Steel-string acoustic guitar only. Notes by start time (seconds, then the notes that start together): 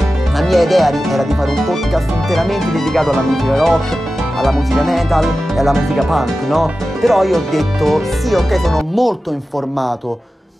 0.00 D3 G3 B3 G4
0.14 B3 G4
0.27 D3
0.52 D3 A3 D4 F#4
0.79 A2
1.04 D3 A3 D4 F#4
1.19 D4 F#4
1.30 D3
1.57 D3 A3 D4 F#4
1.83 C3
2.09 G2
2.35 A2
2.61 E3 A3 C4 E4
2.75 C4 E4
2.87 E2
3.13 E3 A3 C4 E4
3.27 C4 E4
3.39 A2
3.66 E3 A3 C4 E4
3.92 A2
4.18 B2
4.45 C3
4.71 E3 G3 C4 E4
4.84 C4 E4
4.97 G2
5.22 E3 G3 C4 E4
5.49 G2
5.75 D3 G3 B3 G4
6.02 D3
6.27 D3 G3 B3 G4
6.41 B3 G4
6.54 G2
6.80 D3 G3 B3 G4
6.95 B3 G4
7.07 D3
7.33 D3 G3 B3 G4
7.60 G2
7.86 D3 G3 B3 G4
8.12 D3
8.38 D3 G3 B3 G4
8.65 D3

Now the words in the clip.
la mia idea era di fare un podcast interamente dedicato alla musica rock, alla musica metal e alla musica punk, no? Però io ho detto sì, ok, sono molto informato